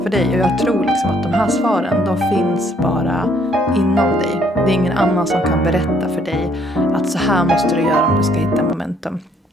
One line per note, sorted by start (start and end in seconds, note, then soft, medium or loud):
0.15 0.53 C2 medium
0.43 0.84 G#5 medium
0.59 0.89 A#3 medium
0.59 0.89 C4 soft
0.59 0.89 D4 medium
0.59 0.90 D#4 medium
0.88 1.29 G5 medium
1.04 1.41 G1 medium
1.33 1.88 F5 medium
1.47 1.77 A#3 medium
1.47 1.78 C4 medium
1.47 1.78 D4 soft
1.47 1.78 D#4 medium
1.91 2.29 G2 medium
1.91 2.21 D#5 medium
2.21 3.49 G5 medium
2.35 2.65 G3 medium
2.35 2.65 A#3 soft
2.35 2.66 F4 medium
2.79 3.17 C2 medium
2.79 3.17 E3 medium
3.23 3.53 A#3 soft
3.23 3.54 C4 soft
3.23 3.54 E4 medium
3.53 3.97 C5 medium
3.53 4.37 D#5 medium
3.53 3.98 G#5 medium
3.67 4.05 F2 medium
3.97 4.55 G#4 medium
3.97 4.56 C5 medium
3.97 4.42 F5 loud
4.10 4.41 F3 medium
4.10 4.42 G#3 soft
4.10 4.42 D#4 medium
4.42 4.47 D#5 medium
4.55 4.94 C2 medium
4.55 5.40 G#4 medium
4.55 5.41 C5 medium
4.55 4.97 D#5 medium
4.99 5.30 F3 medium
4.99 5.30 G#3 soft
4.99 5.30 D#4 medium
4.99 5.07 F5 medium
5.30 6.29 A#4 medium
5.30 6.29 C#5 medium
5.30 7.01 F#5 medium
5.43 5.82 D#2 medium
5.43 5.82 D#3 medium
5.87 6.18 F#3 medium
5.87 6.18 C#4 medium
5.87 6.19 D#4 medium
6.32 6.70 D2 medium
6.75 7.06 F#3 medium
6.75 7.06 C4 medium
6.75 7.06 D4 medium
6.75 7.07 E4 medium
7.19 7.58 C#2 medium
7.49 7.95 D#5 medium
7.49 7.94 F5 medium
7.49 7.81 G#5 loud
7.63 7.94 F3 medium
7.63 7.94 A#3 medium
7.63 7.94 C#4 medium
7.63 7.94 D#4 medium
7.84 7.93 B5 medium
7.94 8.73 D#5 medium
7.94 8.73 F5 medium
7.94 8.73 C6 loud
8.08 8.46 G#1 medium
8.08 8.46 G#2 medium
8.52 8.73 F3 medium
8.52 8.73 A#3 soft
8.52 8.73 C#4 medium
8.52 8.73 D#4 medium